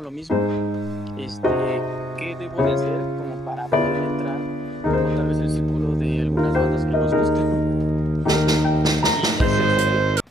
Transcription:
0.30 1.40 G#2 soft
0.30 1.42 D#4 soft
0.30 1.43 G#4 soft
0.30 1.45 C5 medium
1.43 2.54 C3 soft
1.43 2.58 C4 soft
1.43 2.58 D#4 soft
1.43 2.58 F#4 soft
1.43 2.57 G#4 soft
1.43 2.58 D#5 medium
2.58 3.68 C#3 soft
2.58 2.64 E4 soft
2.58 3.70 G#4 soft
2.58 3.72 C#5 soft
2.64 3.75 F4 medium
3.72 4.82 D3 soft
3.72 4.86 B3 soft
3.72 4.86 D4 soft
3.72 3.79 E4 soft
3.72 4.84 G#4 soft
3.72 4.86 D5 medium
3.79 4.89 F4 soft
4.84 7.09 D#2 medium
4.84 5.95 D#3 soft
4.84 7.08 D#4 medium
4.84 6.34 G#4 soft
4.84 4.93 A#4 soft
4.93 6.38 C5 medium
6.37 6.55 F4 soft
6.37 6.55 A#4 soft
6.55 6.92 G4 soft
6.55 6.91 C5 soft
6.93 7.11 A#4 soft
6.93 7.30 D#5 soft
7.12 8.23 D#2 medium
7.12 8.22 D#3 medium
7.12 8.24 D#4 medium
7.12 8.26 G#4 soft
7.12 8.26 A#4 medium
8.25 9.09 D#2 medium
8.25 9.36 D#3 medium
8.25 9.38 D#4 medium
8.25 9.40 G4 soft
8.25 8.33 A4 soft
8.25 snare soft
8.33 9.43 A#4 medium
8.47 snare soft
8.65 9.00 G5 soft
8.85 snare medium
9.03 9.38 A#5 medium
9.03 snare medium
9.23 snare medium
9.40 10.20 G#1 medium
9.40 10.20 G#2 soft
9.40 10.14 D#4 medium
9.40 10.15 G#4 medium
9.40 10.18 C5 medium
9.40 10.15 C5 medium
9.40 kick medium
9.40 crash medium
9.78 closed hi-hat soft
10.17 10.20 A#4 medium
10.17 closed hi-hat soft

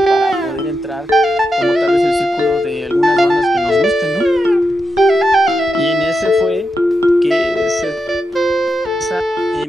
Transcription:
0.00 0.21 G4 medium
0.06 0.54 G4 medium
0.33 0.53 E4 medium
0.59 0.99 E4 medium
1.09 1.50 A4 medium
1.09 1.25 G5 loud
1.24 1.36 F5 medium
1.39 1.44 A5 loud
1.52 1.64 F5 medium
1.61 1.82 F4 medium
1.61 1.77 D5 medium
1.76 1.87 E5 loud
1.88 2.28 F4 medium
1.88 2.61 F5 medium
2.39 2.80 A4 medium
2.91 3.11 F4 medium
3.03 3.15 A5 loud
3.17 3.57 F4 medium
3.17 3.23 F5 loud
3.30 3.45 A5 loud
3.43 3.59 G5 medium
3.57 3.72 F5 medium
3.69 4.09 A4 medium
3.69 3.82 E5 loud
3.83 4.56 D5 medium
4.20 4.40 F4 medium
4.45 4.86 F4 medium
4.97 5.38 G4 medium
4.97 5.11 G5 loud
5.09 5.23 E5 medium
5.22 5.35 A5 loud
5.34 5.48 G5 loud
5.47 5.69 E4 medium
5.47 5.61 F5 medium
5.59 5.72 E5 loud
5.73 6.15 E4 medium
5.73 6.47 E5 medium
6.26 6.67 A4 medium
6.77 6.98 F4 medium
7.03 7.44 F4 medium
7.30 7.54 E5 loud
7.56 7.96 A4 medium
7.56 7.85 E5 medium
7.84 8.08 D5 medium
8.07 8.28 F4 medium
8.07 8.20 D5 medium
8.33 8.74 F4 medium
8.33 8.87 C5 medium
8.85 9.64 A4 medium
8.85 9.26 A4 medium
9.37 9.57 F4 medium

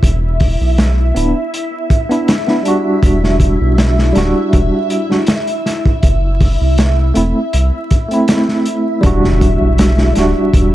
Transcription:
0.00 0.57 E1 loud
0.00 9.02 E5 medium
0.00 kick loud
0.00 closed hi-hat medium
0.40 kick medium
0.40 open hi-hat medium
0.61 1.12 B1 medium
0.78 snare loud
0.78 closed hi-hat medium
1.15 1.33 D1 medium
1.15 1.38 B3 medium
1.15 1.39 D4 medium
1.15 1.39 E4 medium
1.15 closed hi-hat medium
1.54 closed hi-hat medium
1.90 kick loud
1.90 closed hi-hat medium
2.09 2.31 B3 medium
2.09 2.31 D4 medium
2.09 2.32 E4 medium
2.09 closed hi-hat soft
2.28 snare loud
2.28 closed hi-hat medium
2.47 2.61 B3 medium
2.47 2.61 D4 medium
2.47 2.62 E4 medium
2.47 snare soft
2.63 4.10 G3 medium
2.63 4.11 D4 medium
2.63 closed hi-hat medium
2.68 4.12 F#4 loud
3.03 3.57 E1 loud
3.03 kick medium
3.03 closed hi-hat medium
3.24 snare soft
3.40 kick medium
3.40 closed hi-hat medium
3.61 4.12 B1 medium
3.78 snare loud
3.78 closed hi-hat medium
3.99 snare soft
4.13 4.33 D1 medium
4.13 5.04 G3 medium
4.13 5.06 D4 medium
4.13 snare soft
4.13 closed hi-hat medium
4.18 5.07 F#4 medium
4.53 4.71 E1 loud
4.53 kick loud
4.53 closed hi-hat medium
4.90 closed hi-hat medium
5.09 5.23 G3 medium
5.09 5.23 D4 medium
5.09 5.24 F#4 medium
5.09 snare soft
5.27 snare loud
5.27 closed hi-hat medium
5.47 closed hi-hat soft
5.66 snare soft
5.66 closed hi-hat medium
5.85 kick medium
6.03 6.57 F#1 medium
6.03 kick loud
6.03 closed hi-hat medium
6.40 kick medium
6.40 open hi-hat medium
6.61 7.12 C2 medium
6.78 snare loud
6.78 closed hi-hat medium
7.14 7.33 E1 medium
7.14 7.38 A3 medium
7.14 7.38 C4 medium
7.14 7.39 E4 medium
7.14 closed hi-hat medium
7.53 7.71 C2 medium
7.53 closed hi-hat medium
7.91 kick medium
7.91 closed hi-hat medium
8.08 9.00 A3 medium
8.08 9.01 C4 medium
8.08 closed hi-hat soft
8.14 9.02 E4 loud
8.28 snare loud
8.28 closed hi-hat medium
8.49 snare soft
8.66 closed hi-hat medium
9.01 9.57 E1 loud
9.01 10.07 G3 loud
9.01 10.09 D4 medium
9.01 10.74 E5 medium
9.01 kick loud
9.01 closed hi-hat medium
9.01 impact medium
9.06 10.10 F#4 loud
9.24 snare soft
9.41 kick medium
9.41 closed hi-hat medium
9.61 10.12 B1 medium
9.78 snare loud
9.78 closed hi-hat medium
9.98 snare medium
10.13 10.34 D1 medium
10.13 10.74 G3 medium
10.13 10.74 D4 medium
10.13 snare soft
10.13 closed hi-hat medium
10.18 10.74 F#4 loud
10.54 10.71 E1 loud
10.54 kick loud
10.54 closed hi-hat medium

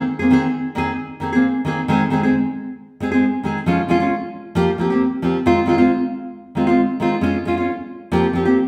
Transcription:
0.19 0.30 A#3 soft
0.19 0.31 C4 soft
0.19 0.30 G#4 medium
0.30 0.45 D#3 medium
0.30 0.45 A#3 medium
0.30 0.46 C4 medium
0.30 0.46 G#4 medium
0.75 0.90 D#3 medium
0.75 0.90 A#3 medium
0.75 0.91 C4 medium
0.75 0.91 G#4 medium
1.20 1.32 D#3 medium
1.20 1.33 A#3 medium
1.20 1.33 C4 medium
1.20 1.31 G#4 medium
1.33 1.47 A#3 soft
1.33 1.46 C4 medium
1.33 1.45 G#4 medium
1.65 1.79 D#3 medium
1.65 1.80 A#3 medium
1.65 1.80 C4 medium
1.65 1.80 G#4 medium
1.88 2.02 D#3 medium
1.88 2.02 G#3 medium
1.88 2.03 C4 medium
1.88 2.03 G#4 medium
2.10 2.22 D#3 medium
2.10 2.22 G#3 medium
2.10 2.23 C4 medium
2.10 2.22 G#4 medium
2.23 2.37 G#3 soft
2.23 2.36 C4 soft
2.23 2.35 G#4 medium
3.00 3.12 G#3 medium
3.00 3.12 C4 medium
3.00 3.10 G#4 medium
3.00 muted nylon-string guitar stroke medium
3.12 3.25 G#3 soft
3.12 3.25 C4 medium
3.12 3.24 G#4 medium
3.43 3.57 D#3 soft
3.43 3.58 G#3 medium
3.43 3.58 C4 medium
3.43 3.59 G#4 medium
3.66 3.80 F3 medium
3.66 3.80 G#3 medium
3.66 3.81 C#4 medium
3.66 3.81 F4 medium
3.88 4.00 F3 medium
3.88 4.01 G#3 medium
3.88 4.01 C#4 medium
3.88 3.99 F4 medium
4.00 4.14 G#3 soft
4.00 4.13 C#4 soft
4.00 4.13 F4 medium
4.55 4.69 F3 medium
4.55 4.70 A#3 medium
4.55 4.70 G4 medium
4.55 muted nylon-string guitar stroke medium
4.78 4.90 F3 medium
4.78 4.90 A#3 medium
4.78 4.90 C4 medium
4.78 4.89 G4 medium
4.90 5.04 A#3 soft
4.90 5.03 C4 soft
4.90 5.02 G4 medium
5.22 5.36 F3 medium
5.22 5.36 A#3 medium
5.22 5.37 C4 medium
5.22 5.37 G4 medium
5.46 5.59 D#3 medium
5.46 5.59 G#3 medium
5.46 5.59 C4 medium
5.46 5.59 F4 medium
5.66 5.78 D#3 medium
5.66 5.79 G#3 medium
5.66 5.78 C4 medium
5.66 5.77 F4 medium
5.78 5.92 G#3 soft
5.78 5.91 C4 soft
5.78 5.91 F4 medium
6.55 6.67 D#3 medium
6.55 6.68 G#3 medium
6.55 6.68 C4 medium
6.55 6.66 F4 medium
6.67 6.81 G#3 soft
6.67 6.81 C4 medium
6.67 6.80 F4 medium
7.00 7.14 D#3 medium
7.00 7.14 G#3 medium
7.00 7.15 C4 medium
7.00 7.15 F4 medium
7.21 7.36 G#3 medium
7.21 7.36 C#4 medium
7.21 7.37 F4 medium
7.45 7.57 G#3 medium
7.45 7.58 C#4 medium
7.45 7.56 F4 medium
7.57 7.71 C#4 soft
7.57 7.70 F4 medium
8.12 8.26 F3 medium
8.12 8.26 A#3 medium
8.12 8.26 C4 medium
8.12 8.26 G4 medium
8.33 8.46 F3 soft
8.33 8.47 A#3 medium
8.33 8.46 C4 medium
8.33 8.44 G4 soft
8.45 8.60 A#3 soft
8.45 8.59 C4 soft
8.45 8.58 G4 medium

